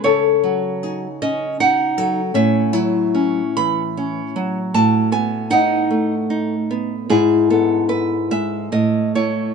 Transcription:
0.04 C#3 A4 C#5
0.44 F#3
0.83 D#4 G#4
1.22 C#4 D#5
1.60 D#4 F#4 F#5
1.98 F#3 A4
2.34 A2 C#4 E5
2.73 F#3 E4
3.15 C#4
3.57 E3 B5
3.97 C#4
4.36 F#3
4.74 A2 F#4 A5
5.12 B3 G#5
5.50 D#4 F#5
5.91 A3
6.30 D#4
6.71 B3
7.09 G#2 E4 G#4
7.50 B3 A4
7.89 E4 B4
8.31 G#3 E5
8.72 A2 D#5
9.15 A3 E4 C#5

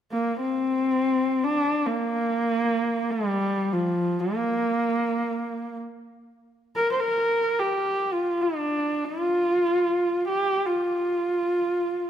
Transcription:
0.12 A#3
0.41 C4
1.44 D4
1.86 A#3
3.11 G3
3.73 F3
4.20 A#3
6.76 A#4
6.92 C5
7.00 A#4
7.59 G4
8.13 F4
8.41 D4
9.05 F4
10.29 G4
10.66 F4

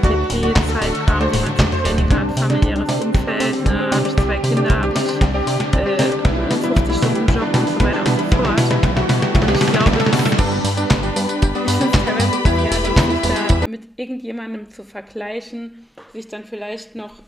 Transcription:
0.03 D2 D3 F#3 A3 D4 F#4 D5, kick, closed hi-hat
0.30 D1, open hi-hat
0.43 A3 D4 F#4 D5, closed hi-hat
0.56 D2, kick, snare, clap, closed hi-hat
0.69 A4, open hi-hat
0.81 D1 A3 D4 F#4 D5, open hi-hat
0.95 closed hi-hat
1.08 D2, kick, closed hi-hat
1.21 A3 D4 F#4 C5 D5, closed hi-hat
1.33 D1, open hi-hat, high tom
1.46 snare, closed hi-hat
1.59 D2 A3 D4 F#4 D5, kick, snare, clap, closed hi-hat, mid tom
1.72 C5, closed hi-hat, mid tom
1.85 D1 A3 D4 F#4 D5, open hi-hat
1.98 closed hi-hat, mid tom
2.11 C2 D3 G3 C4 D4 G4 D5, kick, snare, closed hi-hat, riser
2.24 C5
2.37 C3 G4, open hi-hat
2.50 C4 D4 G4 D5, snare, closed hi-hat
2.62 C2 C5, kick, closed hi-hat
2.76 D4 G4, closed hi-hat
2.88 C3 C4 D4 G4 D5, snare, open hi-hat
3.01 C5, closed hi-hat
3.14 C2 G4, kick, snare, closed hi-hat
3.27 C4 D4 G4 D5
3.40 C3 C5, open hi-hat
3.53 G4, open hi-hat
3.66 C2 C4 D4 G4 D5, kick, closed hi-hat
3.79 C4 C5
3.92 C3 C4 D4 G4 D5, snare, open hi-hat
4.05 D5, closed hi-hat
4.18 C2 C4 D4 G4 D5, kick, snare, closed hi-hat
4.31 C5
4.44 C3 G4, open hi-hat
4.57 C4 D4 G4 D5, closed hi-hat
4.70 C2 C5, kick, closed hi-hat
4.83 G4, closed hi-hat
4.95 C3 C4 D4 G4 D5, snare, open hi-hat
5.09 C5, closed hi-hat
5.21 C2 G4, kick, snare, closed hi-hat
5.34 C4 D4 G4 D5
5.47 C3 C5, open hi-hat
5.60 G4, snare, closed hi-hat
5.73 C2 C4 D4 G4 D5, kick, closed hi-hat
5.86 G4 C5
5.99 C3 C4 D4 G4 D5, snare, open hi-hat
6.12 D5, closed hi-hat
6.25 B1 E3 G3 B3 E4 B4, kick, snare, closed hi-hat
6.38 G4
6.51 B2 E4, snare, open hi-hat
6.64 G3 B3 E4 B4, closed hi-hat
6.76 B1 G4, kick, snare, closed hi-hat
6.89 E4, closed hi-hat
7.02 B2 G3 B3 E4 B4, snare, open hi-hat
7.15 G4, closed hi-hat
7.28 B1 E4, kick, snare, closed hi-hat
7.41 G3 B3 D4 E4 B4
7.54 B2 G4, snare, open hi-hat
7.67 E4, open hi-hat
7.80 B1 G3 B3 E4 B4, kick, snare, closed hi-hat
7.93 D4 G4
8.06 B2 G3 B3 E4 B4, snare, open hi-hat
8.19 B4, closed hi-hat
8.32 B1 G3 A3 B3 E4 B4, kick, snare, closed hi-hat
8.45 G4, snare
8.57 B2 E4, snare, open hi-hat
8.70 G3 B3 E4 B4, snare
8.83 B1 G4, kick, snare, closed hi-hat
8.96 E4 F#4, snare, closed hi-hat
9.09 B2 G3 B3 E4 B4, snare, open hi-hat
9.22 G4, snare, closed hi-hat
9.35 B1 E4, kick, snare, closed hi-hat
9.42 snare
9.48 G3 B3 E4 G4 B4, snare, closed hi-hat
9.55 snare
9.61 B2 G4, snare, open hi-hat
9.68 snare
9.74 E5, snare, closed hi-hat
9.80 snare
9.86 B1 G3 B3 E4 D5 B5, kick, snare, closed hi-hat
9.93 snare
10.00 A4 E5, snare, closed hi-hat
10.06 snare
10.13 B2 E5, snare, open hi-hat
10.19 snare
10.26 E5, snare, closed hi-hat
10.32 snare
10.38 G1 G3 B3 D4 G4 B4 D5 B5, kick, closed hi-hat, crash, tambourine
10.51 B4, tambourine
10.64 G2 G4, open hi-hat, tambourine
10.77 G3 B3 D4 B4 D5, closed hi-hat, tambourine
10.90 G1 B4, kick, snare, clap, closed hi-hat, tambourine
11.03 D4 G4, closed hi-hat, tambourine
11.16 G2 G3 B3 D4 B4 D5, open hi-hat, tambourine
11.29 B4, closed hi-hat, tambourine
11.42 G1 G4, kick, closed hi-hat, tambourine
11.55 G3 B3 D4 B4 D5, tambourine
11.68 G2 B4, open hi-hat, tambourine
11.81 G4, snare, closed hi-hat, tambourine
11.94 G1 G3 B3 D4 D5, kick, snare, clap, closed hi-hat, tambourine
12.07 B3 B4, tambourine
12.20 G2 G4, open hi-hat, tambourine
12.33 D5, closed hi-hat, tambourine
12.45 E2 G3 B3 E4 B4 E5, kick, closed hi-hat, tambourine
12.58 G4, tambourine
12.71 E1 E4, open hi-hat, tambourine
12.84 G3 B3 E4 B4, closed hi-hat, tambourine
12.96 E2 G4, kick, snare, clap, closed hi-hat, tambourine
13.10 E4, closed hi-hat, tambourine
13.23 E1 G3 B3 E4 B4, open hi-hat, tambourine
13.36 G4, closed hi-hat, tambourine
13.49 E2 E4, kick, closed hi-hat, tambourine
13.62 G3 B3 D4 E4 B4, tambourine

